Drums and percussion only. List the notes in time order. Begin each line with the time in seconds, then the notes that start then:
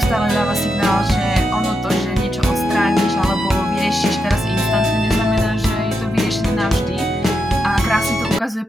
0.03 kick, closed hi-hat, shaker
0.29 closed hi-hat, shaker
0.56 closed hi-hat, shaker
0.83 snare, closed hi-hat, shaker
1.09 kick, closed hi-hat, shaker
1.36 kick, closed hi-hat, shaker
1.64 closed hi-hat, shaker
1.90 snare, closed hi-hat, shaker
2.16 kick, closed hi-hat, shaker
2.43 kick, closed hi-hat, shaker
2.70 closed hi-hat, shaker
2.97 snare, closed hi-hat, shaker
3.23 kick, closed hi-hat, shaker
3.50 kick, closed hi-hat, shaker
3.77 closed hi-hat, shaker
4.04 snare, closed hi-hat, shaker
4.31 kick, closed hi-hat, shaker
4.57 closed hi-hat, shaker
4.84 closed hi-hat, shaker
5.11 kick, snare, closed hi-hat, shaker
5.37 kick, closed hi-hat, shaker
5.64 kick, closed hi-hat, shaker
5.91 closed hi-hat, shaker
6.18 snare, closed hi-hat, shaker
6.44 kick, closed hi-hat, shaker
6.58 snare
6.71 kick, closed hi-hat, shaker
6.98 closed hi-hat, shaker
7.24 snare, closed hi-hat, shaker
7.51 kick, closed hi-hat, shaker
7.78 kick, closed hi-hat, shaker
8.04 closed hi-hat, shaker
8.31 snare, closed hi-hat, shaker